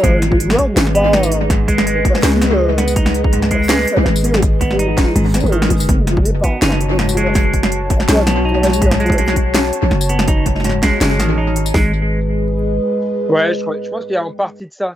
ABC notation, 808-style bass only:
X:1
M:4/4
L:1/16
Q:"Swing 16ths" 1/4=164
K:G#phr
V:1 name="808-style bass" clef=bass
G,,,6 z2 G,,,8- | G,,,8 C,,8- | C,,8- C,,2 z B,,, G,,,4- | G,,,6 D,,, z G,,,3 G,,,3 G,,, F,,, |
F,,,6 z2 F,,,8- | F,,,8 B,,,8- | B,,,8- B,,,2 z A,,, F,,,4- | F,,,6 C,, z F,,,2 A,,,4 G,,,2 |
G,,,12 z4 | z16 |]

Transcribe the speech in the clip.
les joueurs n'ont pas, n'ont pas su, n'ont pas su s'adapter aux propositions et aux consignes données par, par Doc Rivers? Antoine, ton avis un peu là-dessus? Ouais, je, je pense qu'il y a en partie de ça.